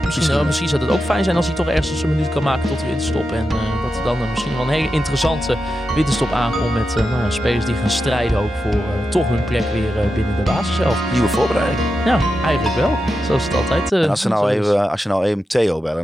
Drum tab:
CC |----------------|----------------|----------------|x---------------|
TB |----------------|----------------|----------------|x-x-x-x---x-x-x-|
SD |----o-------o---|----o-------o---|----o-------o---|----o-------o---|
FT |o-----o-o--o--o-|o-----o-o--o--o-|o-----o-o--o--o-|o-----o-o--o--o-|
BD |o-------o-------|o-------o-------|o-----o-o-------|o-------o-------|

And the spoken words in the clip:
Misschien, Misschien zou het ook fijn zijn als hij toch ergens een minuut kan maken tot de winterstop. En dat er dan misschien wel een hele interessante winterstop aankomt met nou ja, spelers die gaan strijden ook voor toch hun plek weer binnen de basis zelf. Nieuwe voorbereiding. Ja, eigenlijk wel. Zoals het altijd eh, En als, ze nou even, als je nou even Theo bellen,